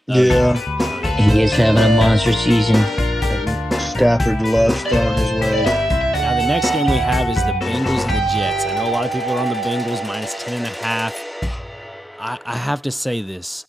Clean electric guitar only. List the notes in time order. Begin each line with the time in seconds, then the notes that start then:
0.30 F4 A4
0.55 G4 B4
1.03 F4 A4
1.52 D4 F4
1.77 D4 F4
2.01 C4 E4
2.26 D4 F4
2.50 F4 A4
2.74 D4 G4
2.98 D4 F4
3.22 D4 G4
3.47 D4 F4
3.72 D4 F4
3.95 G4 A#4
4.20 E4 G4
4.44 G4 B4
4.93 F4 A4
5.41 E4 G4
5.66 E4 G4
5.90 C4 E4
6.14 D4 F#4
6.39 F#4 A4
6.63 F#4 A4
6.87 E4 G4
7.12 F#4 A4
7.36 G4 B4
7.61 F#4 A4
7.84 F#4 A4
8.09 G4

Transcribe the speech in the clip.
Oh, Yeah. Oh, yeah. He is having a monster season. and Stafford loves throwing his way. Now the next game we have is the Bengals and the Jets. I know a lot of people are on the Bengals minus 10 and a half. I, I have to say this.